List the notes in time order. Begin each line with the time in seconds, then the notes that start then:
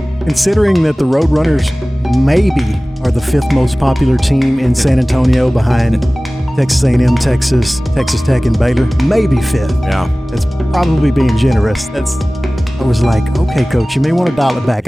Already playing: C2 C3 A#3 D#5
0.21 low bongo
0.30 finger snap, closed hi-hat
0.53 F2, kick, closed hi-hat
0.68 C6
0.75 finger snap, closed hi-hat
0.98 low bongo
1.13 closed hi-hat
1.20 C2 C3 A#3, kick, closed hi-hat
1.24 D#5
1.36 closed hi-hat
1.45 G3, finger snap, low bongo
1.55 C3 A#3
1.59 D#5, kick, closed hi-hat
1.68 finger snap, closed hi-hat
1.77 D#4
1.82 low bongo
1.89 D6
2.05 A#4 G5, low bongo
2.13 closed hi-hat
2.34 C3 A#3, kick, closed hi-hat, low bongo
2.38 D#5
2.48 C2 C3 A#3 G5
2.52 D#5
2.59 finger snap, closed hi-hat
2.74 kick
2.82 G1
2.96 closed hi-hat
3.03 C2 C3 A#3, kick, closed hi-hat
3.07 D#5
3.19 closed hi-hat
3.28 low bongo
3.38 C3, closed hi-hat
3.42 A#3 G5
3.46 D#5
3.50 finger snap, closed hi-hat
3.64 low bongo
3.87 A#5, low bongo
3.96 A#5, finger snap, closed hi-hat
4.16 C3 A#3 G5, kick, closed hi-hat
4.20 D#5
4.31 C3 A#3 D#5
4.42 finger snap, closed hi-hat
4.64 C2, low bongo
4.79 closed hi-hat
4.86 C2 C3 A#3, kick, closed hi-hat
4.90 D#5
5.02 closed hi-hat
5.10 finger snap, low bongo
5.21 C3, closed hi-hat
5.25 A#3, kick
5.29 D#5
5.33 finger snap, closed hi-hat
5.48 low bongo
5.70 G5, low bongo
5.79 closed hi-hat
6.00 C3 A#3, kick, closed hi-hat, low bongo
6.04 D#5
6.14 C3 A#3 G5
6.18 D#5
6.25 finger snap, closed hi-hat
6.39 kick
6.48 A#5
6.62 closed hi-hat
6.68 C2 C3 A#3 D#5, kick, closed hi-hat
6.85 closed hi-hat
6.94 low bongo
7.04 C3 A#3 A#5
7.08 D#5, closed hi-hat
7.17 finger snap, closed hi-hat
7.31 low bongo
7.54 low bongo
7.62 A#1, finger snap, closed hi-hat
7.84 C3 A#3 D#5, kick, closed hi-hat
7.98 D#2 C3 A#3 D#5 C6
8.08 finger snap, closed hi-hat
8.31 A#1, low bongo
8.45 closed hi-hat
8.53 C2 C3 A#3, kick, closed hi-hat
8.57 D#5
8.68 closed hi-hat
8.77 finger snap, low bongo
8.88 C3 A#3, kick, closed hi-hat
8.96 D#5, finger snap, closed hi-hat
9.14 low bongo
9.37 G5, low bongo
9.46 closed hi-hat
9.67 C3 A#3 D#5, kick, closed hi-hat, low bongo
9.82 C2 C3 A#3 D#5 G5
9.92 finger snap, closed hi-hat
10.06 kick
10.14 G1
10.29 closed hi-hat
10.35 C2 C3 A#3 D#5, kick, closed hi-hat
10.51 closed hi-hat
10.60 low bongo
10.71 C3 A#3 G5, closed hi-hat
10.79 D#5
10.83 finger snap, closed hi-hat
10.97 low bongo
11.20 A#5, low bongo
11.29 A#5, finger snap, closed hi-hat
11.50 C3 A#3 D#5 G5, kick, closed hi-hat
11.64 C3 A#3 D#5
11.75 finger snap, closed hi-hat
11.98 C2, low bongo
12.12 closed hi-hat
12.19 C2 C3 A#3 D#5, kick, closed hi-hat
12.35 closed hi-hat
12.44 finger snap, low bongo
12.54 C3
12.58 A#3 D#5, kick, closed hi-hat
12.67 finger snap, closed hi-hat
12.81 low bongo
13.03 G5, low bongo
13.12 closed hi-hat
13.33 C3 A#3 D#5, kick, closed hi-hat, low bongo
13.48 C3 A#3 D#5 G5
13.58 finger snap, closed hi-hat
13.72 kick
13.80 A#5
13.95 closed hi-hat
14.02 C3 A#3, closed hi-hat
14.06 D#5
14.18 closed hi-hat
14.27 finger snap, low bongo
14.36 C3
14.40 A#3 D#5 A#5, closed hi-hat
14.50 finger snap, closed hi-hat
14.64 low bongo